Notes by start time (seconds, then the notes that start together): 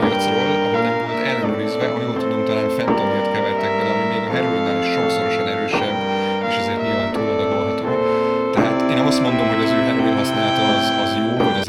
0.00 G2 A#3 D4 G4 A#4 G5, frame drum
0.74 A#2 F5
1.09 E5
1.42 A2 A3 C4 E4 A4 D5, frame drum
1.46 A2
1.81 frame drum
2.14 A3 C4 E4 A4 C5, frame drum
2.85 G2 A#3 G4 A#4 D5, frame drum
3.59 E5
4.27 F2 A3 C4 A4, frame drum
4.31 F2 F5
4.66 frame drum
5.02 A2, frame drum
5.70 G2 D4 G4 A#4 G5, frame drum
6.44 A#2 F5
6.79 E5
7.12 A2 C4 E4 A4 D5, frame drum
7.16 A3
7.52 frame drum
7.83 A#2 C4 E4 A4, frame drum
7.87 A4 C5
8.53 C3 C4 E4 G4
8.57 E4 D5, frame drum
9.24 C4 E4 G4 E5
9.95 C4 E4 G4, frame drum
9.99 E4 G5
10.33 frame drum
10.69 A2, frame drum
11.36 G2 A#3 D4 G4 G5, frame drum
11.40 G2 D4